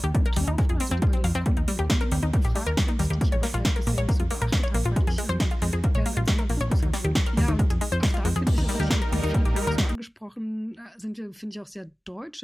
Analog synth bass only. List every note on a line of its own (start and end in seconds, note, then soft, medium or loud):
0.04 0.12 D#2 medium
0.36 0.45 D#2 medium
0.47 0.56 D#2 medium
0.69 0.78 F2 medium
0.91 1.00 F2 medium
1.24 1.33 F2 medium
1.35 1.44 F2 medium
1.57 1.66 D#2 medium
1.79 1.88 D#2 medium
2.12 2.21 D#2 medium
2.23 2.31 D#2 medium
2.45 2.53 A#1 medium
2.67 2.75 D#2 medium
2.99 3.08 D#2 medium
3.10 3.19 D#2 medium
3.32 3.41 A#1 medium
3.54 3.63 A#1 medium
3.87 3.96 A#1 medium
3.98 4.07 A#1 medium
4.20 4.29 F2 medium
4.41 4.50 A#1 medium
4.74 4.83 A#1 medium
4.85 4.94 A#1 medium
5.07 5.16 F2 medium
5.29 5.38 F2 medium
5.62 5.71 F2 medium
5.73 5.82 F2 medium
5.95 6.04 A#1 medium
6.17 6.26 A#1 medium
6.50 6.58 A#1 medium
6.61 6.69 A#1 medium
6.82 6.91 D#2 medium
7.04 7.13 D#2 medium
7.37 7.46 D#2 medium
7.48 7.57 D#2 medium
7.70 7.79 F2 medium
7.92 8.01 F2 medium
8.25 8.34 F2 loud
8.36 8.45 F2 medium
8.58 8.67 D#2 medium
8.80 8.88 D#2 medium
9.13 9.21 D#2 medium
9.23 9.32 D#2 medium
9.45 9.54 A#1 medium
9.67 9.76 D#2 medium